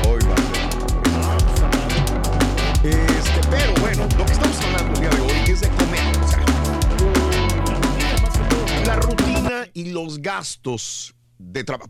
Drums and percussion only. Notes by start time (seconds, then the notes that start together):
0.04 kick, closed hi-hat
0.21 kick, closed hi-hat, shaker
0.29 snare
0.38 snare, closed hi-hat
0.46 snare
0.54 closed hi-hat, shaker
0.63 snare
0.71 closed hi-hat
0.80 closed hi-hat
0.88 kick, closed hi-hat, shaker
1.05 snare, closed hi-hat
1.14 snare
1.22 closed hi-hat, open hi-hat, shaker
1.31 snare
1.39 kick, closed hi-hat
1.48 snare
1.56 kick, cross-stick, closed hi-hat, shaker
1.73 snare, closed hi-hat
1.82 snare
1.90 closed hi-hat, shaker
2.07 closed hi-hat
2.16 cross-stick
2.24 snare, closed hi-hat, shaker
2.33 snare
2.41 snare, closed hi-hat
2.50 snare
2.58 closed hi-hat, open hi-hat, shaker
2.67 snare
2.75 kick, closed hi-hat
2.92 kick, closed hi-hat, shaker
3.00 snare
3.09 snare, closed hi-hat
3.17 snare
3.26 closed hi-hat, shaker
3.34 cross-stick, snare, shaker
3.43 closed hi-hat
3.51 closed hi-hat
3.60 kick, closed hi-hat, shaker
3.77 snare, closed hi-hat
3.85 snare, shaker
3.94 closed hi-hat, open hi-hat, shaker
4.02 snare
4.11 kick, closed hi-hat
4.19 snare
4.28 kick, cross-stick, closed hi-hat, shaker
4.44 snare, closed hi-hat
4.53 snare
4.61 closed hi-hat, shaker
4.78 closed hi-hat
4.87 cross-stick
4.95 snare, closed hi-hat, shaker
5.04 snare
5.12 snare, closed hi-hat
5.21 snare
5.29 closed hi-hat, open hi-hat, shaker
5.38 closed hi-hat
5.46 kick, closed hi-hat
5.63 kick, closed hi-hat, shaker
5.72 snare
5.80 snare, closed hi-hat
5.89 snare
5.97 closed hi-hat, shaker
6.06 snare
6.14 closed hi-hat
6.23 closed hi-hat
6.31 kick, closed hi-hat, shaker
6.48 snare, closed hi-hat
6.56 snare
6.65 closed hi-hat, open hi-hat, shaker
6.73 snare
6.82 kick, closed hi-hat
6.90 snare
6.99 kick, cross-stick, closed hi-hat, shaker
7.16 snare, closed hi-hat
7.24 snare
7.33 closed hi-hat, shaker
7.50 closed hi-hat
7.58 cross-stick
7.66 snare, closed hi-hat, shaker
7.75 snare
7.83 snare, closed hi-hat
7.92 snare
8.00 closed hi-hat, open hi-hat, shaker
8.09 closed hi-hat
8.17 kick, closed hi-hat
8.26 closed hi-hat
8.34 kick, cross-stick, closed hi-hat, shaker
8.43 snare
8.51 snare, closed hi-hat
8.60 snare
8.68 closed hi-hat, shaker
8.77 cross-stick, snare, shaker
8.85 closed hi-hat
8.94 closed hi-hat
9.02 kick, closed hi-hat, shaker
9.11 closed hi-hat
9.19 snare, closed hi-hat
9.28 snare
9.36 closed hi-hat, open hi-hat, shaker
9.44 snare, shaker